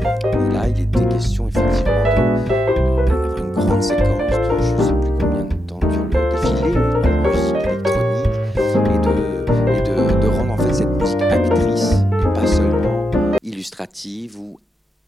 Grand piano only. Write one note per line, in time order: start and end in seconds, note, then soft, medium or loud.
0.05 0.23 C5 medium
0.05 0.10 F5 medium
0.24 0.62 G4 medium
0.24 0.80 C5 medium
0.24 0.80 D#5 medium
0.33 0.50 G3 medium
0.33 0.50 B3 medium
0.33 0.51 C4 medium
0.33 0.51 D#4 medium
0.94 1.11 F#3 medium
0.94 1.11 A#3 medium
0.94 1.11 C4 medium
0.94 1.12 F4 medium
1.55 1.72 A3 medium
1.55 1.72 A#3 medium
1.55 1.72 D4 medium
1.55 1.73 F4 medium
1.55 1.87 C5 medium
1.86 2.04 G#4 medium
1.86 2.05 B4 medium
1.86 2.03 D5 medium
2.05 2.44 G#4 medium
2.05 2.45 B4 medium
2.05 2.33 E5 loud
2.16 2.33 G#3 medium
2.16 2.33 B3 medium
2.16 2.33 D4 medium
2.16 2.34 F#4 medium
2.49 2.67 G4 medium
2.49 2.66 C5 medium
2.49 2.67 E5 medium
2.67 3.06 E4 medium
2.67 3.06 G4 medium
2.67 2.98 C5 medium
2.98 3.03 B4 medium
3.10 3.66 C4 soft
3.10 3.66 F#4 medium
3.10 3.55 A4 medium
3.56 3.67 G2 medium
3.56 3.67 F3 medium
3.56 3.67 A3 medium
3.56 3.67 A#3 medium
3.56 3.68 D4 medium
3.70 4.26 D4 medium
3.70 4.27 F4 medium
3.70 3.87 A#4 medium
3.90 4.00 D5 medium
4.01 4.17 C5 medium
4.19 4.31 D5 medium
4.31 4.50 F4 medium
4.31 4.88 A4 medium
4.31 4.48 C5 medium
4.50 4.78 D4 medium
4.50 4.89 F4 medium
4.50 4.77 A#4 medium
4.78 4.89 D#3 medium
4.78 4.89 G3 medium
4.78 4.81 A#3 medium
4.78 5.20 A#3 medium
4.78 4.89 D4 medium
4.78 5.19 G4 medium
4.82 5.38 D#4 medium
5.21 5.38 D#3 medium
5.21 5.38 G3 medium
5.21 5.38 A#3 medium
5.21 5.39 D4 medium
5.82 5.99 D#3 medium
5.82 5.99 G3 medium
5.82 5.99 A3 medium
5.82 5.99 D#4 medium
6.14 6.71 F4 medium
6.14 6.32 A4 medium
6.14 6.33 C5 medium
6.33 6.44 A4 medium
6.43 6.60 D3 medium
6.43 6.60 F3 medium
6.43 6.60 A3 medium
6.43 6.60 C4 medium
6.43 6.61 A#4 medium
6.63 6.73 A#4 medium
6.75 7.02 C4 medium
6.75 7.32 D4 medium
6.75 6.94 A4 medium
6.95 7.06 A#4 medium
7.03 7.20 D3 medium
7.03 7.20 F3 medium
7.03 7.21 A3 medium
7.03 7.21 C4 medium
7.03 7.24 C5 medium
7.24 7.81 G4 medium
7.24 7.81 A#4 medium
7.24 7.55 C#5 loud
7.34 7.51 F3 medium
7.34 7.51 G3 medium
7.34 7.51 A#3 medium
7.34 7.51 C#4 medium
7.55 7.66 D#5 medium
7.67 7.72 C5 medium
7.85 8.42 G4 medium
7.85 8.42 A#4 medium
7.85 8.41 C#5 loud
8.57 8.76 D#4 medium
8.57 9.07 G4 medium
8.57 8.74 C5 medium
8.74 9.15 D#3 medium
8.74 9.15 G#3 medium
8.74 9.15 A#3 medium
8.74 9.15 C4 medium
8.74 9.08 D#4 medium
8.74 9.07 G#4 medium
9.06 9.64 D#4 medium
9.06 9.64 G4 medium
9.06 9.47 A#4 medium
9.48 9.65 D#3 medium
9.48 9.65 G3 medium
9.48 9.65 A#3 medium
9.48 9.65 D4 medium
9.48 9.68 A#4 medium
9.67 10.36 E4 medium
9.67 10.36 G4 medium
9.67 10.54 C5 medium
9.97 10.37 E3 medium
9.97 10.37 G3 medium
9.97 10.37 A3 medium
9.97 10.38 C4 medium
10.58 10.98 D#3 medium
10.58 10.98 F#3 medium
10.58 10.98 C4 medium
10.58 10.99 D4 medium
11.01 11.50 D4 medium
11.01 11.51 F4 medium
11.01 11.18 A#4 medium
11.21 11.32 D5 loud
11.31 11.48 F#3 medium
11.31 11.48 A#3 medium
11.31 11.48 B3 soft
11.31 11.48 D#4 medium
11.31 11.51 C5 medium
11.50 11.77 F3 medium
11.50 11.77 A3 medium
11.50 11.77 A#3 medium
11.50 11.77 D4 medium
11.50 12.08 F4 medium
11.50 11.89 A#4 loud
11.80 11.91 F3 medium
11.80 11.91 A3 medium
11.80 11.91 A#3 medium
11.80 11.91 D4 medium
12.12 12.23 A4 medium
12.24 12.40 C4 medium
12.24 12.41 D#4 medium
12.24 12.42 G#4 medium
12.41 12.81 F3 medium
12.41 12.81 G#3 medium
12.41 12.81 C4 medium
12.41 12.81 D#4 medium
12.41 12.82 G#4 medium
12.41 12.70 C5 medium
12.73 12.84 A#4 medium
12.84 13.38 F4 medium
12.84 13.38 G#4 medium
12.84 13.12 C5 medium
13.14 13.30 F3 medium
13.14 13.30 G#3 medium
13.14 13.31 C4 medium
13.14 13.31 D4 medium
13.33 13.38 C5 medium
13.33 13.38 D#5 loud